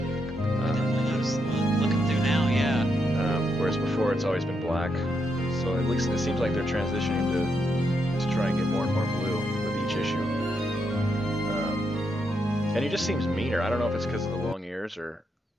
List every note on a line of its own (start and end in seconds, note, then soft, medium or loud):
0.00 0.13 F1 medium
0.00 0.40 F2 medium
0.00 0.41 F2 medium
0.00 0.19 C3 medium
0.00 0.12 F3 medium
0.00 0.17 C4 medium
0.00 0.40 C4 soft
0.00 0.13 F4 medium
0.00 0.41 F4 medium
0.00 0.40 G#4 soft
0.00 0.40 C5 medium
0.00 0.41 F5 medium
0.00 0.82 C6 medium
0.04 0.40 A#4 medium
0.21 0.41 C3 medium
0.38 4.64 G#1 medium
0.38 2.50 G#2 medium
0.38 2.54 G#2 medium
0.38 1.44 C3 medium
0.38 4.64 C3 medium
0.38 4.65 C3 medium
0.38 4.64 A#3 medium
0.38 1.45 C4 medium
0.38 1.43 C5 medium
0.38 0.76 D#5 medium
0.58 2.36 D#3 soft
0.74 4.65 A#3 medium
0.74 1.33 C4 soft
0.74 1.14 F5 medium
0.93 4.83 D#4 soft
1.11 1.44 G#4 soft
1.11 1.44 A#4 soft
1.11 3.25 A#4 medium
1.11 1.86 D#5 medium
1.47 2.05 D#3 soft
1.47 1.83 G#3 medium
1.47 1.85 G#4 medium
1.47 5.38 D#5 medium
1.47 1.83 G#5 medium
1.67 3.79 A#5 medium
1.84 2.54 F3 medium
1.84 2.55 F4 medium
1.84 2.15 G#4 soft
1.84 2.16 A#4 soft
1.84 2.20 C#5 medium
1.84 2.54 F5 medium
2.02 3.07 C4 soft
2.19 2.76 C4 soft
2.19 2.55 C5 medium
2.37 2.90 D#3 soft
2.54 4.63 G#2 medium
2.54 4.71 G#2 medium
2.54 4.64 D#3 medium
2.54 4.64 D#4 medium
2.54 3.28 A#4 medium
2.54 4.68 D#5 medium
2.90 3.47 D#3 soft
2.90 4.50 D#3 soft
3.09 6.99 C4 soft
3.26 3.98 G#4 medium
3.26 3.59 G#4 soft
3.26 4.71 A#4 medium
3.26 3.59 A#4 soft
3.62 4.18 C4 soft
3.81 4.71 A#5 soft
3.97 4.29 G#4 soft
3.97 4.29 A#4 soft
3.97 4.32 C5 medium
4.33 4.68 D#3 soft
4.33 4.70 A#4 medium
4.51 4.71 D#3 soft
4.68 8.81 F1 medium
4.68 6.75 F2 soft
4.68 6.73 F2 medium
4.68 8.81 F3 medium
4.68 8.68 F3 medium
4.68 8.81 C4 medium
4.68 9.51 C4 medium
4.68 5.05 G#4 medium
4.86 6.57 C3 soft
5.03 5.69 F3 medium
5.03 8.93 F3 soft
5.03 5.59 C4 soft
5.03 5.69 F4 medium
5.03 5.40 C5 medium
5.03 5.70 F5 medium
5.38 5.70 G#4 soft
5.38 5.75 A#4 medium
5.38 5.70 C5 soft
5.56 9.46 F4 soft
5.73 6.28 C3 soft
5.73 6.07 A#3 medium
5.73 6.77 G#4 medium
5.73 6.08 A#4 medium
5.73 6.08 A#5 medium
5.90 7.96 C6 medium
6.07 6.25 G#3 medium
6.07 6.38 G#4 soft
6.07 6.25 G#4 medium
6.07 6.39 C5 soft
6.07 6.24 G#5 medium
6.25 6.42 G3 medium
6.25 6.43 G4 medium
6.25 6.42 G5 medium
6.41 6.59 D#3 medium
6.41 6.97 C4 soft
6.41 6.58 D#4 medium
6.41 6.58 D#5 medium
6.58 7.10 C3 soft
6.58 6.76 F3 medium
6.58 6.76 F4 medium
6.58 6.76 F5 medium
6.74 8.87 F2 soft
6.74 8.81 F2 medium
6.74 7.78 G3 medium
6.74 7.79 G4 medium
6.74 7.21 C5 medium
6.74 7.77 G5 medium
7.10 7.66 C3 soft
7.10 8.66 C3 soft
7.44 7.76 F4 soft
7.44 8.11 A#4 medium
7.44 7.76 C5 soft
7.79 8.15 F3 medium
7.79 8.36 C4 soft
7.79 8.15 F4 medium
7.79 8.14 F5 medium
7.97 10.05 C6 medium
8.13 8.85 G#3 medium
8.13 8.46 G#4 soft
8.13 8.84 G#4 medium
8.13 8.83 G#4 medium
8.13 8.46 C5 soft
8.13 8.85 G#5 medium
8.50 8.84 C3 soft
8.67 8.87 C3 soft
8.84 12.94 G#1 medium
8.84 10.91 G#2 medium
8.84 10.88 G#2 medium
8.84 12.95 G#3 medium
8.84 12.99 A#3 medium
8.84 9.87 C4 medium
8.84 9.53 G#4 medium
8.84 9.88 C5 medium
8.84 9.89 C6 medium
9.02 10.74 D#3 soft
9.19 10.56 A#3 soft
9.19 9.75 A#3 soft
9.37 13.27 D#4 soft
9.54 12.98 A#3 medium
9.54 9.86 G#4 soft
9.54 10.89 C5 medium
9.54 9.86 C5 soft
9.54 13.45 D#5 medium
9.88 10.45 D#3 soft
9.88 10.06 A#3 medium
9.88 10.05 A#4 medium
9.88 10.06 A#5 medium
10.04 10.23 C4 medium
10.04 10.22 C5 medium
10.04 10.22 C6 medium
10.04 12.12 C6 soft
10.21 10.41 C#4 medium
10.21 10.55 G#4 soft
10.21 10.55 C5 soft
10.21 10.40 C#5 medium
10.21 10.39 C#6 medium
10.40 10.58 F4 medium
10.40 10.58 F5 medium
10.40 10.57 F6 medium
10.57 11.13 A#3 soft
10.57 10.75 D#4 medium
10.57 10.74 D#5 medium
10.57 10.75 D#6 medium
10.75 11.26 D#3 soft
10.75 10.92 C#4 medium
10.75 10.92 C#5 medium
10.75 10.92 C#6 medium
10.91 12.95 G#2 medium
10.91 13.02 G#2 soft
10.91 11.93 C4 medium
10.91 11.95 C5 medium
10.91 11.62 F5 medium
10.91 11.95 C6 medium
11.10 12.65 A#3 soft
11.26 11.81 D#3 soft
11.26 12.81 D#3 soft
11.60 11.93 G#4 soft
11.60 11.93 C5 soft
11.60 11.97 D#5 medium
11.79 12.29 A#4 soft
11.95 12.30 A#3 medium
11.95 12.51 A#3 soft
11.95 12.30 A#4 medium
11.95 12.31 C#5 medium
11.95 12.30 A#5 medium
12.13 14.23 C6 soft
12.29 12.97 G#3 medium
12.29 12.98 G#4 medium
12.29 12.61 G#4 soft
12.29 13.01 A#4 soft
12.29 12.64 C5 soft
12.29 12.61 C5 soft
12.29 12.99 G#5 medium
12.47 13.51 C4 soft
12.63 12.99 D#3 soft
12.63 13.02 A#3 soft
12.63 12.97 A#4 soft
12.82 13.02 D#3 soft
12.97 14.53 F1 medium
12.97 14.53 F2 soft
12.97 14.05 C3 medium
12.97 14.53 F3 soft
12.97 14.53 C4 soft
12.97 14.03 C4 soft
12.97 14.53 C4 soft
12.97 13.35 C5 medium
12.97 14.03 C5 medium
13.17 14.53 C3 soft
13.33 13.91 C4 soft
13.33 13.71 A#4 medium
13.52 14.53 C4 soft
13.70 14.17 G#4 soft
13.70 14.02 G#4 soft
13.70 14.05 C5 soft
13.70 14.02 C5 soft
13.88 14.53 F4 soft
14.03 14.53 C3 soft
14.03 14.43 G#3 medium
14.03 14.41 G#4 medium
14.03 14.53 C5 soft
14.03 14.42 G#5 medium
14.25 14.53 C6 soft
14.41 14.53 G3 soft
14.41 14.53 F4 soft
14.41 14.53 G4 medium
14.41 14.53 C5 soft
14.41 14.53 G5 medium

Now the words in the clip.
I Uh, didn't really notice. Well, looking through now, yeah. um, whereas before it's always been black. Mhm. So at least it seems like they're transitioning to to try and get more and more blue with each issue. Um, and he just seems meaner. I don't know if it's because of the long ears or